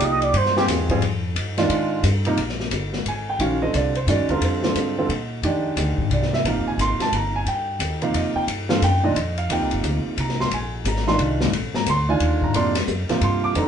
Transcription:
Already playing: F3 A#3 D#4 G4
0.00 C2, hi-hat pedal, ride
0.05 D#5
0.22 D5, ride
0.33 G2, ride
0.37 C5
0.46 snare
0.57 C4 F4 G4 G#4, snare
0.67 E2, snare, hi-hat pedal, ride
0.89 G3 C4 F4 G#4, kick, ride
1.01 F2, ride
1.35 G2, ride
1.57 D#3 G#3 D4 F4, snare, ride
1.69 G#2, ride
2.03 G2, hi-hat pedal, ride
2.25 C3 F3 A#3 D#4, ride
2.37 A#1, ride
2.49 snare
2.60 snare
2.71 G1, hi-hat pedal, ride
2.93 snare
3.05 G#1 G#5, ride
3.30 G5
3.39 A#1 D#3 G#3 C#4 F#4 F5, ride
3.62 D3 G3 C4 F4 D#5
3.74 C2 D5, hi-hat pedal, ride
3.95 C5, ride
4.07 G2 D#3 G#3 C#4 F#4 D5, hi-hat pedal, ride
4.18 F2
4.29 D2 D3 G3 C4 F4 A#4, ride
4.40 F2 C5, ride
4.63 D3 G3 C4 F4, snare
4.75 G#2, hi-hat pedal, ride
4.98 D3 G3 C4 F4
5.09 A#2, ride
5.42 F2 D#3 G#3 D4 G4, ride
5.76 D2, hi-hat pedal, ride
5.98 muted upright bass stroke, kick
6.10 C2 D5, ride
6.22 snare
6.33 E5, snare
6.44 A#1 C3 F3 A#3 D#4, ride
6.48 F5
6.55 G1
6.66 D#1 G#5
6.78 G#1 C6, hi-hat pedal, ride
6.99 A5, muted upright bass stroke, snare, ride
7.12 G1 A#5, ride
7.36 G#5
7.45 G2 G5, ride
7.79 D#2, hi-hat pedal, ride
8.02 C3 F3 A#3 D#4 F5, ride
8.14 F2 D#5, ride
8.35 G5, muted upright bass stroke
8.47 G2, ride
8.69 D3 G3 C4 F4 F5, snare
8.81 F#2 G5, hi-hat pedal, ride
9.03 A#2 D#3 G#3 D4 D#5
9.15 F2, ride
9.38 F5, ride
9.49 D#2 C3 F3 A#3 D#4 G5, ride
9.60 C2
9.71 G1, ride
9.83 D2, hi-hat pedal, ride
10.05 muted upright bass stroke
10.17 C2 A#5, ride
10.29 snare
10.40 C6, snare
10.51 A#1 G#5, ride
10.84 G#1 A#5, hi-hat pedal, ride
10.96 snare
11.07 D#3 G#3 D4 F4 C6, snare
11.19 C2, ride
11.40 snare
11.52 A#1, ride
11.74 A#5, muted upright bass stroke, snare
11.86 D2 C6, hi-hat pedal, ride
12.09 D#3 G#3 D4 F4 G#5
12.20 D#2, ride
12.42 A#5, kick
12.53 F2 C3 F3 A#3 D4 C6, ride
12.75 snare, ride
12.87 F#2, hi-hat pedal
13.09 C3 F3 A#3 F4, muted upright bass stroke, snare, ride
13.21 G2 C6, ride
13.44 D6
13.55 F2 D3 G3 C4 D#4 A#5, ride

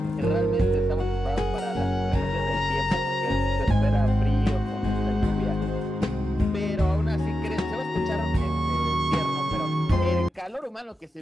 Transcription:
Already playing: G#2 D#3 G#3 C4 D#4 A#4 C5
0.21 G#1 F3 A#4, ride
0.59 F#1 F#3 C#4 A#4, kick, ride
0.98 F#4 F#5, ride
1.36 G#4, snare, ride
1.58 A#4
1.75 F#1 C#4, ride
2.13 C#3 A#5, kick, ride
2.51 A#4, ride
2.90 F#4 C5, snare, ride
3.29 F#1 C#4, ride
3.68 G#1 G#2 G#3 D#4 F#4 C5 G#5, kick, ride
4.06 C4 F#5, ride
4.45 F#4, snare, ride
4.83 G#1 G#3, ride
5.22 D#3, kick, ride
5.61 C5, ride
6.01 C2 C4, snare, ride
6.40 D#2 G#3, kick, ride
6.78 D#2 C#3 D#3 A#3, kick, ride
7.18 C#4 A#5, ride
7.57 F#4, snare, ride
7.95 D#2 F#3, ride
8.34 A#2 C#6, kick, ride
8.73 A#4, ride
9.12 C#3, snare, ride
9.50 D#3, ride
9.89 F2 F3 G#3 C4 D#4 F4 C5 C6, kick, ride
9.93 C5

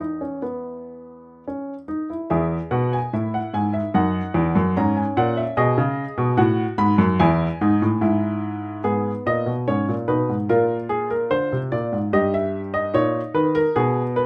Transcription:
Already playing: E2 E5
0.00 D#4
0.21 C#4
0.42 B3
1.48 C#4
1.88 D#4
2.10 E4
2.30 E2 G#4 E5
2.71 B2 F#5
2.93 G#5
3.13 A2 E4 E5
3.34 F#5
3.54 G#2 G#5
3.74 E5
3.94 F#2 D#4 F#5
4.34 E2
4.55 F#2
4.77 G#2 C#4 A#5
4.97 G#5
5.17 A#2 F#5
5.37 E5
5.57 B2 G#4 D#5
5.78 C#3
6.18 B2
6.37 A2 F#4 F#5
6.78 G#2 B5
6.98 F#2
7.19 E2 E4 G#5
7.61 G#2 D#4
7.82 A2
8.01 G#2 E4
8.84 G#2 B3 G#4
9.26 A#2 D#5
9.46 B2
9.68 G#2 C#4 C#5
9.88 A#2
10.08 B2 D#4 B4
10.29 G#2
10.49 A#2 F4 A#4
10.89 G#4
11.10 A#4
11.31 D3 C5
11.52 C3
11.72 A#2 D5
11.92 G#2
12.13 G2 G4 D#5
12.34 E5
12.74 D#5
12.94 A#2 D#4 C#5
13.34 D#3 B4
13.55 A#4
13.76 B2 B3 G#4
14.16 B4

